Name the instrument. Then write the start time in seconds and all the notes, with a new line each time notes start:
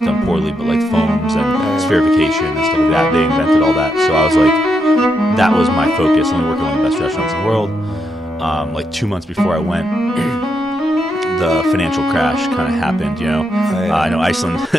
cello
0.06 G#3
0.22 F#3
0.40 G#3
0.57 A#3
0.91 A3
1.07 G#3
1.22 A3
1.39 B3
1.54 C#4
1.88 D#4
2.21 E4
2.39 F#4
2.54 E4
2.75 D#4
2.92 E3
3.13 B3
3.29 C#4
3.45 D#4
3.62 E4
3.94 F#4
4.12 E4
4.31 D#4
4.47 E4
4.64 F#4
4.82 D#4
4.96 B3
5.17 G#3
5.32 A3
5.51 B3
5.68 C#4
5.86 E4
6.02 D#4
6.21 C#4
6.38 B3
6.57 C#4
6.74 D#4
6.95 F#4
7.14 E3 E4
7.51 G#2
7.88 E2
9.37 G#3
9.57 F#3
9.73 G#3
9.92 A#3
10.08 B3
10.43 C#4
10.78 D#4
10.97 E4
11.11 F#4
11.47 E4
11.64 D#4
11.83 C#4
12.15 B3
12.33 C#4
12.51 B3
12.67 A#3
12.83 F#3
13.01 G#3
13.17 A#3
13.51 G#3
13.69 F#3
13.84 G#3
14.04 A#3
14.20 B3
14.55 C#4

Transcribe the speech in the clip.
done poorly, but like foams and Yeah, yeah. spherification and stuff like that. They invented all that, so I was like, that was my focus. Let me work at one of the best restaurants in the world. Um, like two months before I went, the financial crash kind of happened. You know, Oh, yeah. uh, I know Iceland